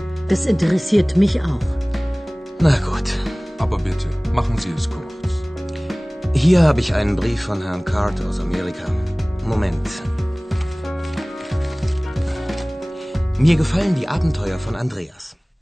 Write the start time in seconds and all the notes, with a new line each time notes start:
Already playing: D#2 F#3
0.16 closed hi-hat
0.29 C#4, closed hi-hat
0.49 closed hi-hat
0.62 D#4, snare, closed hi-hat
0.82 closed hi-hat
0.95 C#2 F#4, kick, closed hi-hat
1.15 closed hi-hat
1.28 F#3, kick, closed hi-hat
1.48 closed hi-hat
1.61 A#1 C#4, kick, closed hi-hat
1.81 closed hi-hat
1.94 C#4, snare, closed hi-hat
2.14 closed hi-hat
2.27 F#3, closed hi-hat
2.46 closed hi-hat
2.59 F#1 F#3, kick, closed hi-hat
2.80 closed hi-hat
2.93 A#3, closed hi-hat
3.13 closed hi-hat
3.26 D#4, snare, closed hi-hat
3.46 closed hi-hat
3.58 F#1 F#4, kick, closed hi-hat
3.79 closed hi-hat
3.91 F#3, closed hi-hat
4.12 closed hi-hat
4.25 F#1 A#3, kick, closed hi-hat
4.45 closed hi-hat
4.57 A#3, snare, closed hi-hat
4.77 kick, closed hi-hat
4.91 F#3, closed hi-hat
5.10 closed hi-hat
5.23 D#2 F#3, kick, closed hi-hat
5.44 closed hi-hat
5.56 C#4, closed hi-hat
5.76 closed hi-hat
5.89 D#4, snare, closed hi-hat
6.10 closed hi-hat
6.22 C#2 F#4, kick, closed hi-hat
6.43 closed hi-hat
6.55 F#3, kick, closed hi-hat
6.75 closed hi-hat
6.88 A#1 C#4, kick, closed hi-hat
7.08 closed hi-hat
7.21 C#4, snare, closed hi-hat
7.42 closed hi-hat
7.54 F#3, closed hi-hat
7.73 closed hi-hat
7.87 F#1 F#3, kick, closed hi-hat
8.08 snare, closed hi-hat
8.21 A#3, closed hi-hat
8.40 closed hi-hat
8.54 D#4, snare, closed hi-hat
8.74 closed hi-hat
8.86 F#1 F#4, kick, closed hi-hat
9.06 closed hi-hat
9.19 F#3, kick, closed hi-hat
9.39 closed hi-hat
9.52 F#1 A#3, kick, closed hi-hat
9.72 closed hi-hat
9.85 A#3, snare, closed hi-hat
10.05 kick, closed hi-hat
10.18 F#3, kick, closed hi-hat
10.37 closed hi-hat
10.51 D#2 F#3, kick, closed hi-hat
10.71 closed hi-hat
10.84 C#4 F#4 A#4 C#5, closed hi-hat
11.04 closed hi-hat
11.17 D#4 F#4 A#4 D#5, snare, closed hi-hat
11.37 closed hi-hat
11.50 C#2 C#4 F#4 A#4 C#5, kick, closed hi-hat
11.70 closed hi-hat
11.83 F#3, kick, closed hi-hat
12.03 A#3 D#4 F#4 A#4, closed hi-hat
12.16 A#1 C#4, kick, closed hi-hat
12.35 F#3 C#4 D#4 F#4, closed hi-hat
12.49 C#4, snare, closed hi-hat
12.69 closed hi-hat
12.82 F#3, closed hi-hat
13.01 closed hi-hat
13.14 F#1 F#3, kick, closed hi-hat
13.35 closed hi-hat
13.48 A#3, closed hi-hat
13.67 closed hi-hat
13.81 D#4, snare, closed hi-hat
14.01 closed hi-hat
14.13 F#1 F#4, kick, closed hi-hat
14.34 closed hi-hat
14.46 F#3, closed hi-hat
14.67 closed hi-hat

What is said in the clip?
das interessiert mich auch. Na gut. Aber bitte, machen Sie es kurz. Hier habe ich einen Brief von Herrn Card aus Amerika. Moment. Mir gefallen die Abenteuer von Andreas.